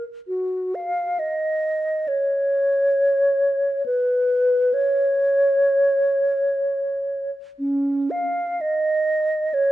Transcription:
0.28 F#4
0.75 F5
1.19 D#5
2.08 C#5
3.86 B4
4.74 C#5
7.59 C#4
8.10 F5
8.61 D#5
9.54 C#5

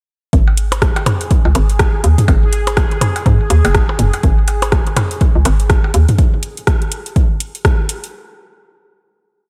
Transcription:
0.33 G#1 G#4, kick, closed hi-hat
0.48 percussion blips
0.57 closed hi-hat
0.72 closed hi-hat, percussion blips
0.82 kick, cross-stick, closed hi-hat
0.96 closed hi-hat, percussion blips
1.06 closed hi-hat, mid tom, percussion blips
1.21 closed hi-hat
1.31 kick, closed hi-hat
1.45 C#2, percussion blips
1.55 G#1, closed hi-hat, percussion blips
1.70 closed hi-hat
1.79 kick, cross-stick, closed hi-hat, percussion blips
2.04 D#2, closed hi-hat
2.18 closed hi-hat, mid tom
2.28 G#1, kick, closed hi-hat, percussion blips
2.53 closed hi-hat
2.67 closed hi-hat, percussion blips
2.77 kick, cross-stick, closed hi-hat, percussion blips
2.91 closed hi-hat
3.01 closed hi-hat, mid tom, percussion blips
3.16 closed hi-hat, percussion blips
3.26 G#2, kick, closed hi-hat
3.50 D#2, closed hi-hat, percussion blips
3.65 F#1, closed hi-hat, percussion blips
3.75 G#1, kick, cross-stick, closed hi-hat
3.89 percussion blips
3.99 F#1, closed hi-hat, mid tom
4.13 closed hi-hat, percussion blips
4.23 G#1, kick, closed hi-hat
4.48 closed hi-hat, percussion blips
4.62 closed hi-hat, percussion blips
4.72 kick, cross-stick, closed hi-hat
4.87 closed hi-hat
4.96 closed hi-hat, mid tom, percussion blips
5.11 closed hi-hat
5.21 kick, closed hi-hat
5.35 C#2
5.45 G#1, closed hi-hat, percussion blips
5.60 closed hi-hat
5.70 kick, cross-stick, closed hi-hat
5.84 percussion blips
5.94 D#2, closed hi-hat
6.08 closed hi-hat, mid tom
6.18 kick, closed hi-hat
6.43 closed hi-hat
6.57 closed hi-hat
6.67 kick, cross-stick, closed hi-hat
6.82 closed hi-hat
6.92 closed hi-hat
7.06 closed hi-hat
7.16 kick, closed hi-hat
7.40 closed hi-hat
7.55 closed hi-hat
7.65 kick, cross-stick, closed hi-hat
7.89 closed hi-hat
8.04 closed hi-hat

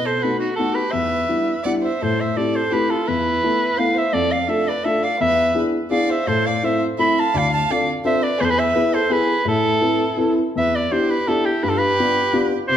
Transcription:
Already playing: B2
0.05 A4 C5
0.22 A3 B3 D#4 F#4 B4
0.39 D#4 F#4
0.55 F#4 A4
0.59 A3 B3 D#4 F#4
0.72 G4 B4
0.90 E2 B4 E5
1.29 G3 B3 D4 E4
1.63 G3 B3 D4 E4 D5 F#5
1.82 C5 E5
2.01 A2 A4 C5
2.20 C5 E5
2.36 A3 C4 E4 G4 A4 D5
2.53 A4 C5
2.71 A3 C4 E4 G4 B4
2.89 F4 A4
3.06 E2 E4 B4
3.43 A3 B3 E4 A4
3.76 A3 B3 E4 A4 B4 F5
3.94 C5 E5
4.13 F2 A4 D5
4.30 D5 F5
4.48 A3 D4 F4 A4 E5
4.68 B4 D5
4.84 A3 D4 F4 A4 E5
5.03 D5 F5
5.20 E2 B4 E5
5.54 B3 D4 E4 G#4
5.91 B3 D4 E4 G#4 D5 F5
6.10 C5 E5
6.27 A2 A4 C5
6.46 D5 F5
6.63 A3 C4 E4 A4 C5 E5
6.99 A3 C4 E4 A4 E5 B5
7.19 F5 A5
7.34 D2 D5 F5
7.52 F5 A5
7.70 C4 D4 F4 A4 D5 F5
8.05 C4 D4 F4 A4 C5 E5
8.22 B4 D5
8.38 E2 G#4 B4
8.44 A4 C5
8.49 G#4 B4
8.59 B4 E5
8.75 B3 E4 G#4 B4
8.94 A4 C5
9.10 B3 E4 G#4 B4
9.45 A2 E4 A4
9.81 C4 E4 A4 B4
10.17 C4 E4 A4 B4
10.55 E2 B4 E5
10.75 B4 D5
10.91 B3 D4 E4 G4 C5
11.10 G4 B4
11.28 B3 D4 E4 G4 A4
11.46 E4 G4
11.63 G2 G4 B4
11.69 F4 A4
11.78 G4 B4
12.00 B3 D4 F4 G4
12.33 B3 D4 F4 G4
12.68 C3 G4 C5

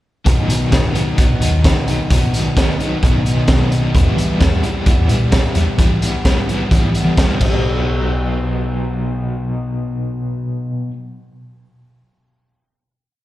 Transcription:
0.25 B1 B2 D#3 F#3 B3 D#4, kick, closed hi-hat
0.48 B2 F#3 B3 D#4, closed hi-hat
0.72 B1 D#3 F#3 B3 D#4, kick, snare, closed hi-hat
0.94 B2 D#3 F#3 B3 D#4, closed hi-hat
1.17 D#3 F#3 B3 D#4, kick, closed hi-hat
1.29 B1
1.41 D#2 F#3 B3 D#4, closed hi-hat
1.64 B2 D#3 F#3 B3 D#4, kick, snare, closed hi-hat
1.88 B1 F#3 B3 D#4, closed hi-hat
2.10 B2 D#3 F#3 B3 D#4, kick, closed hi-hat
2.33 F#3 B3 D#4, closed hi-hat
2.55 D#3 F#3 B3 D#4, kick, snare, closed hi-hat
2.79 B2 D#3 F#3 B3 D#4, closed hi-hat
3.02 B2 D#3 F#3 B3 D#4, kick, closed hi-hat
3.25 F#3 B3 D#4, closed hi-hat
3.36 B2
3.48 B2 D#3 F#3 B3 D#4, kick, snare, closed hi-hat
3.71 F#3 B3 D#4, closed hi-hat
3.94 E2 E3 G3 B3 E4, kick, closed hi-hat
4.16 E3 B3 E4, closed hi-hat
4.20 G3
4.40 E2 E3 G3 B3 E4, kick, snare, closed hi-hat
4.63 E3 G3 B3 E4, closed hi-hat
4.86 E3 G3 B3 E4, kick, closed hi-hat
4.98 E2
5.08 A#2 G3 B3 E4, closed hi-hat
5.32 E3 G3 B3 E4, kick, snare, closed hi-hat
5.54 E2 G3 B3 E4, closed hi-hat
5.78 E3 G3 B3 E4, kick, closed hi-hat
6.02 G3 B3 E4, closed hi-hat
6.25 E3 G3 B3 E4, kick, snare, closed hi-hat
6.48 E3 G3 B3 E4, closed hi-hat
6.71 E3 G3 B3 E4, kick, closed hi-hat
6.94 G3 B3 E4, closed hi-hat
7.05 E3
7.17 E3 G3 B3 E4, kick, snare, closed hi-hat
7.39 B1 B2 F#3 B3, kick, crash
7.43 D#4

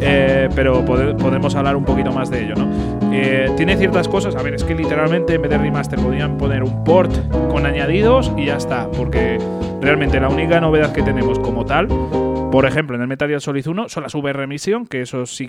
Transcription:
0.01 D2 D3 A4 C#5 E5, kick, snare
0.06 F#3 C#4 E4 F#5
0.27 cross-stick, snare
0.50 D2, snare
0.73 F#3 C#4 E4, kick, snare
0.95 A1 A2, kick, snare
1.18 F#3 C#4 E4, cross-stick, snare
1.41 snare
1.64 D2, kick, snare
1.84 E2 B4 D5, kick, cross-stick, snare
1.88 E3 G#3 D4 F4 F5 G#5
2.10 snare
2.32 E2, cross-stick, snare
2.55 G#3 D4 F4, kick, snare
2.78 B1 B2, kick, snare
3.00 G#3 D4 F4, snare
3.23 F5, cross-stick, snare
3.46 E2 C#4 G#4 B4, kick, snare
3.66 A1 A3 B4 C#5 E5, kick, snare
3.73 G#5
3.92 C#4 G#4 B4, cross-stick, snare
4.14 A1, snare
4.37 kick, snare
4.60 E2 E3, kick, snare
4.82 C#4 G#4 B4, cross-stick, snare
5.05 snare
5.28 B1, kick, snare
5.48 D2 D3 G#3 A3 C4 F#4 C5, kick, cross-stick, snare
5.52 F#5 G#5
5.74 snare
5.96 D2 G#3 C4 F#4, cross-stick, snare
6.19 kick, snare
6.42 A1 A2, kick, snare
6.65 snare
6.87 G#3 C4 F#4, cross-stick, snare
7.10 D2, kick, snare
7.30 C#2 C#3 E3 B3 D#4 B4 D#5, kick, snare
7.34 E4 G#5
7.56 cross-stick, snare
7.78 C#2, snare
8.01 E3 B3 D#4, kick, snare
8.24 G#1 G#2, kick, snare
8.46 E3 B3 D#4, cross-stick, snare
8.69 snare
8.92 C#2, kick, snare
9.13 F#2 F#3 B3 E4 A4 B4, kick, cross-stick, snare
9.17 E5 G#5
9.38 snare
9.61 F#2, cross-stick, snare
9.84 C#4 F4 G4, kick, snare
10.04 D#2 D#3 A#4 C#5 F5, kick, snare
10.11 G5
10.29 C#4 F4 G4 A#5, snare
10.52 C2 G5, high tom
10.67 kick
10.75 A#1 D#5
10.83 snare
10.95 G#1 G#3 C4 G4 A#4 C5 D#5, kick, snare
11.01 G5
11.20 C4 G4 A#4, cross-stick, snare
11.44 snare
11.66 kick, snare
11.89 D#2 D#3 C4 G4 A#4, kick, snare
12.10 D#2 C4 G4 A#4 C5 D#5 G5, cross-stick, snare
12.35 snare
12.57 A#1, kick, snare

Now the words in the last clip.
Eh, pero pode- podemos hablar un poquito más de ello, ¿no? Eh, tiene ciertas cosas, a ver, es que literalmente en vez de remaster podían poner un port con añadidos y ya está, porque realmente la única novedad que tenemos como tal, por ejemplo, en el Metal Gear Solid 1 son las VR Mission, que eso sí